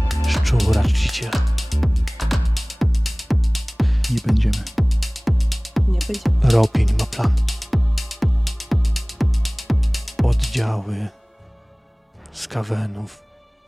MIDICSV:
0, 0, Header, 1, 4, 480
1, 0, Start_track
1, 0, Key_signature, -1, "minor"
1, 0, Tempo, 491803
1, 825, Time_signature, 4, 2, 24, 8
1, 12200, End_track
2, 0, Start_track
2, 0, Title_t, "String section"
2, 0, Program_c, 0, 48
2, 0, Note_on_c, 0, 60, 78
2, 0, Note_on_c, 0, 65, 75
2, 0, Note_on_c, 0, 74, 76
2, 0, Note_on_c, 0, 81, 93
2, 2745, Note_off_c, 0, 60, 0
2, 2745, Note_off_c, 0, 65, 0
2, 2745, Note_off_c, 0, 74, 0
2, 2745, Note_off_c, 0, 81, 0
2, 12200, End_track
3, 0, Start_track
3, 0, Title_t, "Sub bass"
3, 0, Program_c, 1, 38
3, 106, Note_on_c, 1, 38, 92
3, 537, Note_off_c, 1, 38, 0
3, 586, Note_on_c, 1, 38, 99
3, 898, Note_off_c, 1, 38, 0
3, 956, Note_on_c, 1, 38, 92
3, 1035, Note_off_c, 1, 38, 0
3, 1675, Note_on_c, 1, 38, 85
3, 1977, Note_off_c, 1, 38, 0
3, 2155, Note_on_c, 1, 33, 93
3, 2389, Note_off_c, 1, 33, 0
3, 2395, Note_on_c, 1, 33, 98
3, 2475, Note_off_c, 1, 33, 0
3, 12200, End_track
4, 0, Start_track
4, 0, Title_t, "Drums"
4, 106, Note_on_c, 9, 26, 61
4, 106, Note_on_c, 9, 46, 105
4, 204, Note_off_c, 9, 26, 0
4, 204, Note_off_c, 9, 46, 0
4, 235, Note_on_c, 9, 42, 63
4, 333, Note_off_c, 9, 42, 0
4, 345, Note_on_c, 9, 39, 113
4, 346, Note_on_c, 9, 36, 104
4, 443, Note_off_c, 9, 36, 0
4, 443, Note_off_c, 9, 39, 0
4, 585, Note_on_c, 9, 46, 109
4, 683, Note_off_c, 9, 46, 0
4, 715, Note_on_c, 9, 42, 64
4, 812, Note_off_c, 9, 42, 0
4, 826, Note_on_c, 9, 36, 121
4, 923, Note_off_c, 9, 36, 0
4, 955, Note_on_c, 9, 42, 45
4, 1052, Note_off_c, 9, 42, 0
4, 1065, Note_on_c, 9, 26, 78
4, 1065, Note_on_c, 9, 46, 102
4, 1163, Note_off_c, 9, 26, 0
4, 1163, Note_off_c, 9, 46, 0
4, 1195, Note_on_c, 9, 42, 61
4, 1293, Note_off_c, 9, 42, 0
4, 1305, Note_on_c, 9, 39, 117
4, 1306, Note_on_c, 9, 36, 104
4, 1402, Note_off_c, 9, 39, 0
4, 1403, Note_off_c, 9, 36, 0
4, 1435, Note_on_c, 9, 42, 46
4, 1532, Note_off_c, 9, 42, 0
4, 1545, Note_on_c, 9, 46, 107
4, 1643, Note_off_c, 9, 46, 0
4, 1675, Note_on_c, 9, 42, 64
4, 1773, Note_off_c, 9, 42, 0
4, 1786, Note_on_c, 9, 36, 120
4, 1883, Note_off_c, 9, 36, 0
4, 1915, Note_on_c, 9, 42, 34
4, 2013, Note_off_c, 9, 42, 0
4, 2025, Note_on_c, 9, 26, 67
4, 2025, Note_on_c, 9, 46, 103
4, 2123, Note_off_c, 9, 26, 0
4, 2123, Note_off_c, 9, 46, 0
4, 2155, Note_on_c, 9, 39, 36
4, 2155, Note_on_c, 9, 42, 64
4, 2252, Note_off_c, 9, 39, 0
4, 2253, Note_off_c, 9, 42, 0
4, 2265, Note_on_c, 9, 39, 105
4, 2266, Note_on_c, 9, 36, 106
4, 2363, Note_off_c, 9, 36, 0
4, 2363, Note_off_c, 9, 39, 0
4, 2395, Note_on_c, 9, 42, 32
4, 2493, Note_off_c, 9, 42, 0
4, 2505, Note_on_c, 9, 46, 107
4, 2603, Note_off_c, 9, 46, 0
4, 2635, Note_on_c, 9, 42, 59
4, 2733, Note_off_c, 9, 42, 0
4, 2746, Note_on_c, 9, 36, 105
4, 2843, Note_off_c, 9, 36, 0
4, 2875, Note_on_c, 9, 42, 48
4, 2973, Note_off_c, 9, 42, 0
4, 2985, Note_on_c, 9, 46, 101
4, 3083, Note_off_c, 9, 46, 0
4, 3115, Note_on_c, 9, 42, 59
4, 3213, Note_off_c, 9, 42, 0
4, 3226, Note_on_c, 9, 36, 108
4, 3323, Note_off_c, 9, 36, 0
4, 3355, Note_on_c, 9, 42, 44
4, 3453, Note_off_c, 9, 42, 0
4, 3465, Note_on_c, 9, 46, 105
4, 3563, Note_off_c, 9, 46, 0
4, 3595, Note_on_c, 9, 42, 61
4, 3692, Note_off_c, 9, 42, 0
4, 3705, Note_on_c, 9, 36, 112
4, 3803, Note_off_c, 9, 36, 0
4, 3945, Note_on_c, 9, 46, 103
4, 4043, Note_off_c, 9, 46, 0
4, 4075, Note_on_c, 9, 42, 58
4, 4172, Note_off_c, 9, 42, 0
4, 4185, Note_on_c, 9, 36, 105
4, 4283, Note_off_c, 9, 36, 0
4, 4425, Note_on_c, 9, 46, 104
4, 4522, Note_off_c, 9, 46, 0
4, 4554, Note_on_c, 9, 42, 62
4, 4652, Note_off_c, 9, 42, 0
4, 4665, Note_on_c, 9, 36, 105
4, 4763, Note_off_c, 9, 36, 0
4, 4795, Note_on_c, 9, 42, 47
4, 4892, Note_off_c, 9, 42, 0
4, 4905, Note_on_c, 9, 46, 94
4, 5003, Note_off_c, 9, 46, 0
4, 5035, Note_on_c, 9, 42, 63
4, 5132, Note_off_c, 9, 42, 0
4, 5145, Note_on_c, 9, 36, 97
4, 5243, Note_off_c, 9, 36, 0
4, 5275, Note_on_c, 9, 42, 47
4, 5373, Note_off_c, 9, 42, 0
4, 5385, Note_on_c, 9, 46, 98
4, 5483, Note_off_c, 9, 46, 0
4, 5515, Note_on_c, 9, 42, 66
4, 5612, Note_off_c, 9, 42, 0
4, 5625, Note_on_c, 9, 36, 105
4, 5723, Note_off_c, 9, 36, 0
4, 5865, Note_on_c, 9, 46, 93
4, 5963, Note_off_c, 9, 46, 0
4, 5995, Note_on_c, 9, 42, 62
4, 6093, Note_off_c, 9, 42, 0
4, 6105, Note_on_c, 9, 36, 95
4, 6203, Note_off_c, 9, 36, 0
4, 6346, Note_on_c, 9, 46, 98
4, 6443, Note_off_c, 9, 46, 0
4, 6475, Note_on_c, 9, 42, 63
4, 6573, Note_off_c, 9, 42, 0
4, 6585, Note_on_c, 9, 36, 104
4, 6683, Note_off_c, 9, 36, 0
4, 6715, Note_on_c, 9, 42, 52
4, 6813, Note_off_c, 9, 42, 0
4, 6825, Note_on_c, 9, 46, 96
4, 6923, Note_off_c, 9, 46, 0
4, 6955, Note_on_c, 9, 42, 63
4, 7053, Note_off_c, 9, 42, 0
4, 7065, Note_on_c, 9, 36, 99
4, 7163, Note_off_c, 9, 36, 0
4, 7196, Note_on_c, 9, 42, 47
4, 7293, Note_off_c, 9, 42, 0
4, 7306, Note_on_c, 9, 46, 93
4, 7403, Note_off_c, 9, 46, 0
4, 7435, Note_on_c, 9, 42, 67
4, 7533, Note_off_c, 9, 42, 0
4, 7545, Note_on_c, 9, 36, 109
4, 7643, Note_off_c, 9, 36, 0
4, 7786, Note_on_c, 9, 46, 96
4, 7883, Note_off_c, 9, 46, 0
4, 7916, Note_on_c, 9, 42, 67
4, 8013, Note_off_c, 9, 42, 0
4, 8025, Note_on_c, 9, 36, 90
4, 8123, Note_off_c, 9, 36, 0
4, 8266, Note_on_c, 9, 46, 94
4, 8363, Note_off_c, 9, 46, 0
4, 8395, Note_on_c, 9, 42, 63
4, 8493, Note_off_c, 9, 42, 0
4, 8505, Note_on_c, 9, 36, 103
4, 8603, Note_off_c, 9, 36, 0
4, 8636, Note_on_c, 9, 42, 49
4, 8733, Note_off_c, 9, 42, 0
4, 8746, Note_on_c, 9, 46, 98
4, 8844, Note_off_c, 9, 46, 0
4, 8875, Note_on_c, 9, 42, 63
4, 8973, Note_off_c, 9, 42, 0
4, 8986, Note_on_c, 9, 36, 94
4, 9083, Note_off_c, 9, 36, 0
4, 9115, Note_on_c, 9, 42, 47
4, 9213, Note_off_c, 9, 42, 0
4, 9226, Note_on_c, 9, 46, 97
4, 9323, Note_off_c, 9, 46, 0
4, 9356, Note_on_c, 9, 42, 70
4, 9453, Note_off_c, 9, 42, 0
4, 9466, Note_on_c, 9, 36, 108
4, 9563, Note_off_c, 9, 36, 0
4, 9596, Note_on_c, 9, 42, 38
4, 9693, Note_off_c, 9, 42, 0
4, 9705, Note_on_c, 9, 46, 95
4, 9803, Note_off_c, 9, 46, 0
4, 9835, Note_on_c, 9, 42, 65
4, 9933, Note_off_c, 9, 42, 0
4, 9946, Note_on_c, 9, 36, 92
4, 10043, Note_off_c, 9, 36, 0
4, 10075, Note_on_c, 9, 42, 36
4, 10173, Note_off_c, 9, 42, 0
4, 10186, Note_on_c, 9, 46, 96
4, 10284, Note_off_c, 9, 46, 0
4, 10316, Note_on_c, 9, 42, 66
4, 10414, Note_off_c, 9, 42, 0
4, 12200, End_track
0, 0, End_of_file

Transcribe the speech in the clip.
szczura czciciela. Nie będziemy. Nie będziemy. Ropień ma plan. Oddziały skawenów,